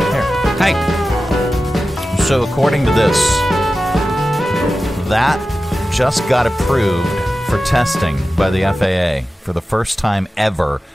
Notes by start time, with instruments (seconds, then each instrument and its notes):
Already playing: fingered electric bass G#1, grand piano E3 B3 E4 B4
0.00 clean electric guitar B3, trumpet B4
0.12 trumpet C#5 E5
0.21 fingered electric bass B1, closed hi-hat
0.30 trumpet B4
0.44 fingered electric bass B1, baritone saxophone E2, trumpet G#4, kick, snare, closed hi-hat
0.59 trumpet E4
0.66 fingered electric bass E2, clean electric guitar C#4, closed hi-hat
0.74 trumpet G#4
0.88 snare, closed hi-hat
1.08 fingered electric bass A#1, baritone saxophone G#2, grand piano B3 E4 G#4 B4, clean electric guitar B3, kick, closed hi-hat
1.30 fingered electric bass B1, grand piano B2 B3 D4 F#4 B4, baritone saxophone B2, clean electric guitar B3, kick, snare, closed hi-hat
1.53 fingered electric bass D2, clean electric guitar F#4, kick, closed hi-hat
1.75 snare, closed hi-hat
1.96 fingered electric bass F#2, clean electric guitar E4, closed hi-hat
2.19 fingered electric bass F#1, baritone saxophone E2, kick, snare, closed hi-hat
2.40 fingered electric bass B2, clean electric guitar D4, closed hi-hat
2.62 clean electric guitar C#4, snare, closed hi-hat
2.85 fingered electric bass D2, baritone saxophone F#2, grand piano D3 A3 D4 F#4 A4, trumpet A4, kick, closed hi-hat
3.07 baritone saxophone D2, trumpet B4, snare, closed hi-hat
3.29 fingered electric bass F#1, clean electric guitar D4, kick, closed hi-hat
3.50 clean electric guitar C#4, trumpet A4, snare, closed hi-hat
3.72 fingered electric bass A1, trumpet F#4, closed hi-hat
3.94 fingered electric bass A1, baritone saxophone E2, trumpet A4, kick, snare, closed hi-hat
4.17 fingered electric bass D3, clean electric guitar B3, closed hi-hat
4.39 trumpet B4, snare
4.50 fingered electric bass A2, snare
4.61 fingered electric bass G1, baritone saxophone F#2, grand piano A3 D4 F#4 B4, clean electric guitar D4
4.68 snare
4.73 fingered electric bass G#1
4.82 fingered electric bass A1, grand piano A2 A3 C#4 E4 A4, kick, snare, closed hi-hat
5.04 fingered electric bass C#2, grand piano A3 C#4 E4 F#4, closed hi-hat
5.27 trumpet G#4, snare, closed hi-hat
5.49 fingered electric bass E2, kick, closed hi-hat
5.72 fingered electric bass E2, trumpet A4, kick, snare, closed hi-hat
5.83 closed hi-hat
5.94 fingered electric bass A2, kick, closed hi-hat
6.16 snare, closed hi-hat
6.38 fingered electric bass D#1, snare, closed hi-hat
6.59 fingered electric bass E2, grand piano E3 B3 E4 G#4 B4, trumpet B4, kick, snare, closed hi-hat
6.81 fingered electric bass G#2, grand piano B3 E4 G4 B4, closed hi-hat
6.88 grand piano G#4
6.93 closed hi-hat
7.04 snare, closed hi-hat
7.26 fingered electric bass B2, kick, closed hi-hat
7.49 fingered electric bass B1, trumpet C#5, kick, snare, closed hi-hat
7.71 fingered electric bass E3, kick, closed hi-hat
7.95 snare, closed hi-hat
8.04 muted fingered electric bass stroke
8.15 fingered electric bass E2, snare, closed hi-hat
8.37 fingered electric bass B1, grand piano B2 B3 D4 F#4 B4, kick, snare, closed hi-hat
8.60 fingered electric bass D2, grand piano B3 D4 F#4 B4, closed hi-hat
8.64 trumpet A4
8.82 snare, closed hi-hat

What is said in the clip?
Here. Hey. So according to this, that just got approved for testing by the FAA for the first time ever.